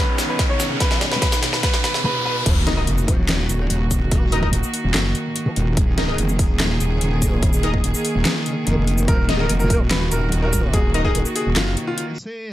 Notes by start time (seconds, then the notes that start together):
Already playing: B2 D#3 B3 C#4 D#4 G#4 B4 C#5 F#5, riser
0.18 snare, closed hi-hat, shaker
0.29 B4
0.39 kick, snare, closed hi-hat
0.49 C#5
0.60 snare, closed hi-hat, shaker
0.80 B4, kick, snare, closed hi-hat
0.91 snare
1.01 snare, closed hi-hat
1.11 B4, snare
1.22 B4, kick, snare, closed hi-hat
1.32 snare, shaker
1.43 snare, open hi-hat
1.53 B4, snare
1.63 B4, kick, snare, closed hi-hat
1.74 snare
1.84 B4, snare, closed hi-hat
1.94 snare
2.05 B4
2.25 B4
2.46 D#1 D#3 A#3 F#4, kick, closed hi-hat, crash, sub drop
2.67 D#4 A#4 D#5, snare, closed hi-hat
2.77 D#4 A#4 D#5
2.87 F1, closed hi-hat
2.98 shaker
3.08 D#1, kick, open hi-hat
3.29 snare, clap, closed hi-hat
3.49 D#1, closed hi-hat, shaker
3.70 D#1, closed hi-hat
3.91 kick, closed hi-hat, shaker
4.11 D#1, kick, closed hi-hat
4.32 D#4 A#4 D#5, closed hi-hat
4.43 D#4 A#4 D#5, kick
4.53 D#1, closed hi-hat
4.63 shaker
4.74 open hi-hat
4.84 D#1
4.94 F#1, snare, clap, closed hi-hat
5.15 closed hi-hat
5.36 closed hi-hat
5.56 D#1, closed hi-hat
5.77 D#1 G#4, kick, closed hi-hat
5.98 D#4 A#4 D#5, snare, closed hi-hat
6.08 D#4 A#4 D#5
6.18 F1, closed hi-hat
6.29 shaker
6.39 D#1, kick, open hi-hat
6.60 snare, clap, closed hi-hat
6.80 D#1, closed hi-hat, shaker
7.01 D#1, closed hi-hat
7.22 kick, closed hi-hat, shaker
7.43 D#1, kick, closed hi-hat
7.53 shaker
7.63 D#4 A#4 D#5, closed hi-hat
7.74 kick
7.84 D#1, closed hi-hat
7.94 shaker
8.05 open hi-hat
8.15 D#1
8.25 snare, clap, closed hi-hat
8.46 closed hi-hat
8.67 F1, closed hi-hat
8.77 F1
8.87 closed hi-hat
8.98 shaker
9.08 D#1 F#4 A#4, kick, closed hi-hat
9.29 D#4 A#4 D#5, snare, closed hi-hat
9.39 D#4 A#4 D#5
9.49 F1, closed hi-hat
9.60 A#4, shaker
9.70 D#1, kick, open hi-hat
9.91 B4, snare, clap, closed hi-hat
10.12 D#1 A#4, closed hi-hat, shaker
10.32 D#1, closed hi-hat
10.43 A#4
10.53 kick, closed hi-hat, shaker
10.74 D#1 G#4, kick, closed hi-hat
10.94 D#4 A#4 D#5, closed hi-hat
11.05 D#4 G#4 A#4 D#5, kick
11.15 D#1, closed hi-hat
11.25 shaker
11.36 G#4, open hi-hat
11.46 D#1
11.56 F#1 F4, snare, clap, closed hi-hat
11.77 closed hi-hat
11.87 F4
11.98 closed hi-hat